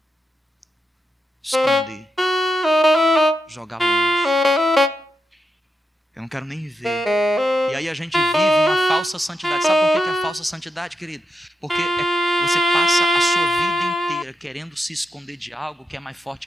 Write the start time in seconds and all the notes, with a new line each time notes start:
1.53 C4
1.67 C#4
2.18 F#4
2.64 D#4
2.84 D#4
2.95 E4
3.17 D#4
3.80 F4
4.25 C#4
4.44 C#4
4.57 E4
4.76 C#4
6.85 A#3
7.06 G#3
7.38 C4
8.14 F4
8.34 D#4
8.67 F#4
9.44 F4
9.64 D#4
9.97 F#4
11.70 F4